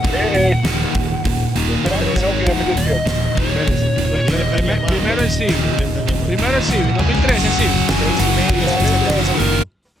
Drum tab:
CC |----------------|----------------|----------------|x---------------|
HH |o-o-o-o-o-o-o-o-|o-o-o-o-o-o-o-o-|o-o-o-o-o-o-----|--o-o-o-o-o-o-o-|
SD |----o-------o---|--o-o-------o---|----o-------o---|----o-------o---|
T1 |----------------|----------------|-------------o--|----------------|
T2 |----------------|----------------|--------------o-|----------------|
FT |----------------|----------------|---------------o|----------------|
BD |o-----o-o-----o-|o-----o-o-----o-|o-----o-o-------|o-------o-------|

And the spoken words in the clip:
EX. 2013. Cherokee 2018. Espérese. Los Prim- dealers están primer- llamando, primero ¿eh? el llamando. Primero el Civic. 2013 el Civic. 6 y medio, 675.